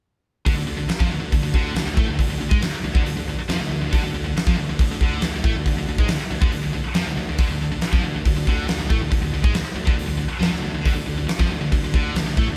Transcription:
0.46 D2 D3, kick, open hi-hat
0.55 D2 D3
0.66 D2 D3
0.77 D2 D3
0.88 muted distorted electric guitar stroke, muted picked electric bass stroke, snare, open hi-hat
0.99 F2 F3, kick
1.10 D2 D3
1.20 D2 D3
1.32 D2 D3, kick, open hi-hat
1.43 D2 D3
1.54 D2 D3, kick
1.74 D2 D3, snare, open hi-hat
1.86 D2 D3
1.94 A2 A3, kick
1.98 A3
2.05 D2 D3
2.11 D3
2.16 D2 D3, kick
2.20 open hi-hat
2.27 D2 D3
2.38 D2 D3
2.49 G#2 G#3, kick
2.61 D2 D3, snare, open hi-hat
2.71 muted distorted electric guitar stroke, muted picked electric bass stroke
2.82 D2 D3
2.93 D2 D3, kick
3.04 D2 D3, open hi-hat
3.16 D2 D3
3.27 D2 D3
3.38 muted picked electric bass stroke, muted distorted electric guitar stroke
3.49 F2 F3, snare, open hi-hat
3.60 D2 D3, snare
3.70 D2 D3
3.81 D2 D3
3.93 D2 D3, kick, open hi-hat
4.02 D2 D3
4.13 D2 D3
4.25 D2 D3
4.35 muted picked electric bass stroke, muted distorted electric guitar stroke, snare, open hi-hat
4.47 F2 F3, kick
4.58 D2 D3
4.68 D2 D3
4.79 D2 D3, kick, open hi-hat
4.91 D2 D3
5.01 D2 D3, kick
5.21 D2 D3, snare, open hi-hat
5.34 D2 D3
5.44 A2 A3, kick
5.55 D2 D3
5.66 D2 D3, kick, open hi-hat
5.76 D2 D3
5.88 D2 D3
5.98 G#2 G#3, kick
6.08 D2 D3, snare, open hi-hat
6.19 muted picked electric bass stroke, muted distorted electric guitar stroke
6.30 D2 D3
6.41 D2 D3, kick
6.52 D2 D3, open hi-hat
6.62 D2 D3
6.73 D2 D3
6.84 muted picked electric bass stroke, muted distorted electric guitar stroke
6.94 F2 F3, snare, open hi-hat
7.06 D2 D3, snare
7.17 D2 D3
7.29 D2 D3
7.38 D2 D3, kick, open hi-hat
7.50 D2 D3
7.61 D2 D3
7.71 D2 D3
7.81 muted picked electric bass stroke, muted distorted electric guitar stroke, snare, open hi-hat
7.93 F2 F3, kick
8.03 D2 D3
8.15 D2 D3
8.25 D2 D3, kick, open hi-hat
8.37 D2 D3
8.47 D2 D3, kick
8.67 D2 D3, snare, open hi-hat
8.79 D2 D3
8.90 A2 A3, kick
9.00 D2 D3
9.11 D2 D3, kick, open hi-hat
9.21 D2 D3
9.31 D2 D3
9.43 G#2 G#3, kick
9.54 D2 D3, snare, open hi-hat
9.63 muted distorted electric guitar stroke, muted picked electric bass stroke
9.75 D2 D3
9.86 D2 D3, kick
9.96 D2 D3, open hi-hat
10.08 D2 D3
10.18 D2 D3
10.28 muted distorted electric guitar stroke, muted picked electric bass stroke
10.40 F2 F3, snare, open hi-hat
10.51 D2 D3
10.55 snare
10.60 D2 D3
10.71 D2 D3
10.81 D3
10.85 D2 D3, kick, open hi-hat
10.94 D2 D3
11.06 D2 D3
11.18 D2 D3
11.28 muted distorted electric guitar stroke, muted picked electric bass stroke, snare, open hi-hat
11.38 F2 F3, kick
11.51 D2 D3
11.61 D2 D3
11.71 D2 D3, kick, open hi-hat
11.83 D2 D3
11.94 D2 D3, kick
12.15 D2 D3, snare, open hi-hat
12.25 D2 D3, snare
12.37 A2 A3, kick
12.47 D2 D3

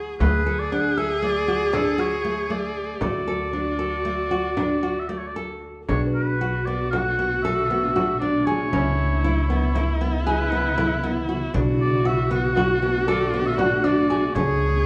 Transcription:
Already playing: D2 G#4 F#5 B5 C#6
0.20 D2 A3 G#4 B4, frame drum
0.46 A4
0.59 D5
0.71 D4 F#5, frame drum
0.97 A4 E5
1.22 A3 D5
1.48 F#4
1.73 D4 A4, frame drum
1.98 F#4 C#5
2.24 A3
2.50 A3 D5
2.75 frame drum
3.01 D2 A3 F#4 D5, frame drum
3.27 A4, frame drum
3.53 D4, frame drum
3.79 A4
4.05 A3
4.31 F#4, frame drum
4.57 D4, frame drum
4.83 F#4
4.99 E5
5.09 A3 D5
5.18 C#5
5.27 D5
5.36 A4, frame drum
5.88 B1 B2 A3 D4 F#4 G#4 C#5, frame drum
6.07 B4
6.14 B4
6.41 F#4
6.65 B3 D5
6.91 F#4 F#5, frame drum
7.19 B3
7.43 A4 E5
7.70 B3
7.96 F#4, frame drum
8.20 D4 D5
8.45 G#4 C#5
8.72 C#2 C#3 B3 C#4 E4, frame drum
9.24 E4
9.48 B3 C#5
9.75 E4, frame drum
10.01 B3
10.26 G#4 B4
10.52 B3
10.78 E4, frame drum
11.03 B3
11.29 F#4
11.54 B1 B2 A3 D4 F#4, frame drum
11.81 D5
12.05 F#4 E5
12.31 B3 F#5
12.56 F#4, frame drum
12.82 B3
13.07 A4 D5
13.26 D5
13.34 B3
13.47 E5
13.58 F#4 D5 F#5, frame drum
13.84 D4 D5
14.10 G#4
14.34 C#2 C#3 B3 C#4 E4 G#4 C#5, frame drum

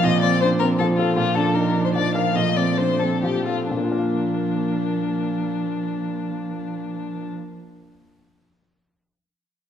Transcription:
Already playing: F3
0.03 A#2 C4 D#5
0.22 C4 D5
0.41 D4 C5
0.59 C4 A#4
0.79 F3 A4
0.97 F4 A4
1.16 A#2 F3 D4 F4
1.35 D4 A4
1.54 D#4 A#4
1.74 D4
1.85 C5
1.94 F3 D5
2.15 A#4 F5
2.35 A#2 A3 D#5
2.56 C4 D5
2.78 D4 C5
2.99 C4 A4
3.22 F3 G4
3.45 F4 A4
3.70 A#2 F3 A#3 D4
3.77 A#3
3.84 F4
3.91 A#4
3.98 F5

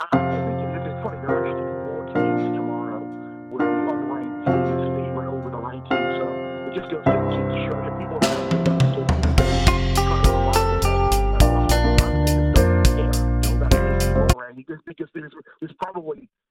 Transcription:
0.12 F2 C3 C4 F4 G4 F5
1.28 C4 F4 G4 A#4
2.15 A#2 F3 D4 F4 A#4 F5
3.59 D4 F4 A#4 F5
4.46 F2 C3 C4 F4 F#4 F5
4.53 G4
5.90 C4 F4 G4 F5
7.06 C2 G2 C4 E4 G4 E5
8.21 C4 E4 G4 E5, snare
8.51 high tom
8.66 high tom
8.80 mid tom
9.09 floor tom
9.23 floor tom
9.38 F1 C3 C4 F4 G4 F5, kick, crash
9.52 C4 F4 G4 F5
9.67 F4, kick, closed hi-hat
9.95 G4, closed hi-hat
10.24 C4 F4 G4 A#4, kick, closed hi-hat
10.53 A4, closed hi-hat
10.82 F1 G4, closed hi-hat
11.11 G1, closed hi-hat
11.40 A#1 A#2 F3 A#3 D4 F4 D5, kick, closed hi-hat
11.69 A#1 D4, closed hi-hat
11.84 A#3 D4 F4 A#4
11.98 kick, closed hi-hat
12.12 D2
12.27 closed hi-hat
12.56 F2 A#3 D4 F4 C5, kick, closed hi-hat
12.85 A#1, kick, closed hi-hat
13.13 closed hi-hat
13.43 closed hi-hat
13.71 F1 C3 G3 C4 F4 C5, kick, closed hi-hat
14.00 closed hi-hat
14.15 G3 C4 F4 C5
14.29 F4, kick, closed hi-hat

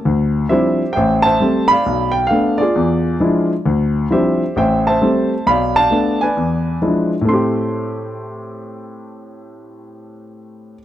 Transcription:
0.05 D2
0.49 F3 G3 C4 D4 E4 G4 C5 E5
0.93 A1 C5 E5 G5
1.22 C5 E5 A5
1.40 G3 A3 C4
1.68 D5 F5 B5
1.86 B1
2.12 G5
2.27 A3 F5
2.31 B3 D4
2.58 F4 G#4 D5
2.76 E2
3.20 F3 G#3 D4 E4
3.66 D2
4.10 F3 G3 C4 D4 E4 G4 C5 E5
4.56 A1 C5 E5 G5
4.87 C5 E5 A5
5.01 G3 A3 C4
5.46 B1 D5 F5 B5
5.76 D5 F5 A5
5.91 A3 B3 D4
6.21 B4 D5 G#5
6.37 E2
6.82 F3 G#3 D4 E4
7.21 A2 A3
7.29 C4 C6
7.33 G4

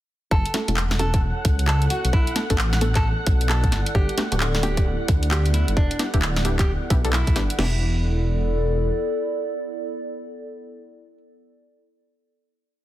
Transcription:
0.31 F#1 B3 A4 F#5, kick
0.46 closed hi-hat
0.54 A3 C#4 E4 F#4 A4, snare, open hi-hat
0.67 E1 A3 C#4 E4 F#4 A4, closed hi-hat
0.77 clap
0.91 snare
0.99 A3 C#4 E4 F#4 A4, open hi-hat
1.04 C#5
1.14 kick, closed hi-hat
1.45 C#2, kick, open hi-hat
1.59 closed hi-hat
1.67 A4, clap
1.82 closed hi-hat
1.90 F#4, open hi-hat
2.04 B1, closed hi-hat
2.13 B1 E4, kick
2.27 closed hi-hat
2.36 A3 B3 D4 F#4 A4, snare, open hi-hat
2.50 A1 A3 B3 D4 F#4 A4, kick, closed hi-hat
2.54 D5, clap
2.73 snare, closed hi-hat
2.81 A3 B3 D4 F#4 A4, open hi-hat
2.95 A4, kick, clap, closed hi-hat
3.27 B1, kick, open hi-hat
3.41 closed hi-hat
3.49 A4, clap
3.64 kick, closed hi-hat
3.72 G1, snare, open hi-hat
3.86 closed hi-hat
3.95 G1 G4, kick
4.09 closed hi-hat
4.18 A3 B3 D4 F#4 G4, snare, open hi-hat
4.32 D1 A3 B3 D4 F#4 G4, closed hi-hat
4.40 clap
4.55 snare
4.63 A3 B3 D4 F#4 G4, open hi-hat
4.77 kick, closed hi-hat
5.08 D2, kick, open hi-hat
5.23 closed hi-hat
5.31 G4, clap
5.46 closed hi-hat
5.54 E4, open hi-hat
5.68 G1, closed hi-hat
5.77 E1 D4, kick
5.91 closed hi-hat
5.99 G3 B3 D4 E4 G4, snare, open hi-hat
6.14 D1 G3 B3 D4 E4 G4, kick, closed hi-hat
6.22 clap
6.36 snare, closed hi-hat
6.45 G3 B3 D4 E4 G4, open hi-hat
6.59 G4, kick, clap, closed hi-hat
6.90 B1 G3 B3 D4 E4 G4, kick, open hi-hat
7.05 G3 B3 D4 E4 A4, closed hi-hat
7.13 E4, clap
7.27 B1, kick, closed hi-hat
7.36 G1 G3 B3 D4 E4 G4, snare, open hi-hat
7.50 closed hi-hat
7.58 E1 G3 B3 D4 E4 G4, snare, crash
7.67 E4
7.74 A4
7.80 D5

